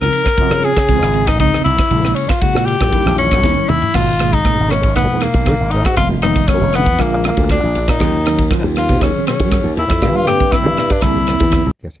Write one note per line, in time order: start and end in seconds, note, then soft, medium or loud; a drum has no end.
0.00 0.20 C#3 medium
0.00 0.20 F3 medium
0.00 0.20 C4 medium
0.00 0.20 D#4 medium
0.00 0.66 A#4 loud
0.00 cross-stick medium
0.13 ride medium
0.26 kick medium
0.26 cross-stick medium
0.26 ride medium
0.37 0.72 C#3 medium
0.37 0.71 F3 medium
0.37 0.72 C4 medium
0.37 0.71 F4 medium
0.37 kick loud
0.37 ride medium
0.51 0.71 C#3 medium
0.51 cross-stick medium
0.62 1.29 G#4 loud
0.62 ride medium
0.77 0.90 C#3 medium
0.77 kick medium
0.77 cross-stick medium
0.77 ride medium
0.88 0.99 C#2 medium
0.88 1.22 C#3 medium
0.88 1.22 F3 medium
0.88 1.22 C4 medium
0.88 1.22 F4 medium
0.88 kick medium
0.88 ride medium
1.02 1.39 G#1 medium
1.02 cross-stick medium
1.14 ride medium
1.27 1.39 D#4 medium
1.27 kick medium
1.27 cross-stick medium
1.27 ride medium
1.39 1.50 C#2 medium
1.39 1.73 C#3 medium
1.39 1.73 F3 medium
1.39 1.73 C4 medium
1.39 1.63 D#4 medium
1.39 1.73 D#4 medium
1.39 kick loud
1.39 ride medium
1.54 cross-stick medium
1.64 1.76 C2 medium
1.64 2.16 E4 medium
1.64 ride medium
1.78 kick medium
1.78 cross-stick medium
1.78 ride medium
1.91 2.11 A#1 medium
1.91 2.24 C#3 medium
1.91 2.24 G#3 medium
1.91 2.24 A#3 medium
1.91 2.24 E4 medium
1.91 kick medium
1.91 ride medium
2.05 cross-stick medium
2.14 2.30 C#4 medium
2.14 ride medium
2.29 2.42 F4 medium
2.29 kick medium
2.29 cross-stick medium
2.29 ride medium
2.41 2.75 C#3 medium
2.41 2.75 G#3 medium
2.41 2.75 A#3 medium
2.41 2.75 E4 medium
2.41 2.67 F#4 medium
2.41 kick medium
2.41 ride medium
2.55 2.75 A#2 medium
2.55 cross-stick medium
2.66 3.17 G4 medium
2.66 ride medium
2.80 2.92 A#2 medium
2.80 kick medium
2.80 cross-stick medium
2.80 ride medium
2.92 3.03 D#2 medium
2.92 3.26 D#3 medium
2.92 3.26 G3 medium
2.92 3.26 C#4 medium
2.92 3.26 E4 medium
2.92 kick medium
2.92 ride medium
3.05 3.44 A#1 medium
3.05 cross-stick medium
3.18 3.70 C#4 medium
3.18 ride medium
3.31 kick medium
3.31 cross-stick medium
3.31 ride medium
3.43 3.54 D#2 medium
3.43 3.77 D#3 medium
3.43 3.77 G3 medium
3.43 3.77 C#4 medium
3.43 3.77 E4 medium
3.43 kick loud
3.43 snare medium
3.68 3.79 D#2 medium
3.68 3.96 E4 medium
3.68 mid tom medium
3.82 floor tom medium
3.94 4.46 G#1 loud
3.94 4.11 B2 medium
3.94 4.11 G#3 medium
3.94 4.11 A#3 medium
3.94 4.34 F4 medium
3.94 4.11 F#4 medium
3.94 kick medium
3.94 cross-stick medium
3.94 crash medium
4.19 4.37 B2 medium
4.19 4.37 G#3 medium
4.19 4.37 A#3 medium
4.19 4.37 G#4 medium
4.19 cross-stick medium
4.19 ride medium
4.33 4.72 D#4 medium
4.33 kick medium
4.33 ride medium
4.44 4.78 B2 medium
4.44 4.78 G#3 medium
4.44 4.78 A#3 medium
4.44 4.78 G#4 medium
4.44 kick medium
4.44 cross-stick medium
4.44 ride medium
4.60 4.80 G#1 medium
4.70 4.95 C#4 medium
4.70 cross-stick medium
4.70 ride medium
4.83 5.04 G#1 medium
4.83 kick medium
4.83 ride medium
4.96 5.62 B2 medium
4.96 5.62 G#3 medium
4.96 5.62 A#3 medium
4.96 5.24 B3 medium
4.96 5.62 D#4 medium
4.96 kick medium
4.96 cross-stick medium
4.96 ride medium
5.20 5.73 A#3 medium
5.20 cross-stick medium
5.20 ride medium
5.34 5.54 B1 medium
5.34 kick medium
5.34 ride medium
5.46 kick loud
5.46 cross-stick medium
5.46 ride medium
5.60 5.70 G#1 medium
5.71 5.82 G#1 medium
5.71 5.86 D#4 medium
5.71 ride medium
5.85 5.95 G#2 medium
5.85 5.97 F#4 medium
5.85 kick medium
5.85 cross-stick medium
5.85 ride medium
5.96 6.49 F1 medium
5.96 6.14 D#3 medium
5.96 6.14 G#3 medium
5.96 6.14 B3 medium
5.96 6.14 F4 medium
5.96 6.09 F4 medium
5.96 kick medium
5.96 cross-stick medium
5.96 ride medium
6.22 6.40 D#3 medium
6.22 6.40 G#3 medium
6.22 6.40 B3 medium
6.22 6.49 D#4 medium
6.22 6.39 D#4 medium
6.22 cross-stick medium
6.22 ride medium
6.36 kick medium
6.36 ride medium
6.48 6.81 D#3 medium
6.48 6.81 G#3 medium
6.48 6.81 B3 medium
6.48 6.77 C#4 medium
6.48 6.81 F4 medium
6.48 kick medium
6.48 cross-stick medium
6.48 ride soft
6.61 6.88 F1 medium
6.73 7.03 B3 medium
6.73 cross-stick medium
6.73 ride medium
6.86 6.96 F2 medium
6.86 kick medium
6.86 ride soft
6.98 7.30 A#1 medium
6.98 7.65 D3 medium
6.98 7.65 G#3 medium
6.98 7.65 A#3 medium
6.98 7.25 A#3 medium
6.98 7.65 F4 medium
6.98 kick medium
6.98 cross-stick medium
6.98 ride soft
7.24 7.49 A#3 medium
7.24 cross-stick medium
7.24 ride medium
7.37 7.57 D2 medium
7.37 kick medium
7.37 ride medium
7.49 7.91 D4 medium
7.49 kick medium
7.49 cross-stick medium
7.49 ride medium
7.63 7.73 A#1 loud
7.75 7.86 A#1 medium
7.75 ride medium
7.88 7.97 A#2 medium
7.88 8.50 D#4 medium
7.88 kick medium
7.88 cross-stick medium
7.88 ride medium
8.00 8.52 D#2 loud
8.00 8.17 D#3 medium
8.00 8.17 F#3 medium
8.00 8.17 C#4 medium
8.00 8.17 F4 medium
8.00 kick medium
8.00 cross-stick medium
8.00 ride medium
8.26 8.42 D#3 medium
8.26 8.42 F#3 medium
8.26 8.42 C#4 medium
8.26 8.42 D#4 medium
8.26 cross-stick medium
8.26 ride medium
8.38 kick medium
8.38 ride medium
8.50 8.84 D#3 medium
8.50 8.84 F#3 medium
8.50 8.83 C#4 medium
8.50 8.84 F4 medium
8.50 kick loud
8.50 cross-stick medium
8.50 ride medium
8.64 8.84 D#2 medium
8.76 9.04 F4 medium
8.76 cross-stick medium
8.76 ride medium
8.89 9.10 D#2 medium
8.89 kick medium
8.89 ride medium
9.00 9.67 D#3 medium
9.00 9.67 F#3 medium
9.00 9.67 C#4 medium
9.00 9.26 C#4 medium
9.00 9.67 G#4 medium
9.00 kick medium
9.00 cross-stick medium
9.00 ride medium
9.27 9.73 C#4 medium
9.27 cross-stick medium
9.27 ride medium
9.40 9.60 F#2 medium
9.40 kick medium
9.40 ride medium
9.51 kick medium
9.51 cross-stick medium
9.51 ride medium
9.63 9.74 D#2 medium
9.77 9.87 D#2 medium
9.77 10.18 E4 medium
9.77 ride medium
9.90 9.99 F2 medium
9.90 kick medium
9.90 cross-stick medium
9.90 ride medium
10.01 10.54 G2 medium
10.01 10.19 D3 medium
10.01 10.19 G3 medium
10.01 10.18 A#3 medium
10.01 10.19 F4 medium
10.01 kick medium
10.01 cross-stick medium
10.01 ride medium
10.16 10.26 F4 medium
10.27 10.44 D3 medium
10.27 10.44 G3 medium
10.27 10.44 A#3 medium
10.27 10.44 C4 medium
10.27 10.53 G4 loud
10.27 cross-stick medium
10.27 ride medium
10.40 kick medium
10.40 ride medium
10.52 10.85 D3 medium
10.52 10.85 G3 medium
10.52 10.85 A#3 medium
10.52 10.85 C4 medium
10.52 10.93 E4 medium
10.52 kick medium
10.52 cross-stick medium
10.52 ride soft
10.66 10.86 G2 medium
10.77 cross-stick medium
10.77 ride medium
10.90 11.00 G2 medium
10.90 11.03 D4 medium
10.90 kick medium
10.90 ride medium
11.01 11.33 C2 medium
11.01 11.69 D3 medium
11.01 11.69 A#3 medium
11.01 11.69 C4 medium
11.01 11.71 E4 medium
11.01 11.69 E4 medium
11.01 kick medium
11.01 cross-stick medium
11.01 ride soft
11.27 cross-stick medium
11.27 ride medium
11.40 11.61 E2 medium
11.40 kick medium
11.40 ride soft
11.52 kick medium
11.52 cross-stick medium
11.52 ride medium
11.66 11.71 C2 medium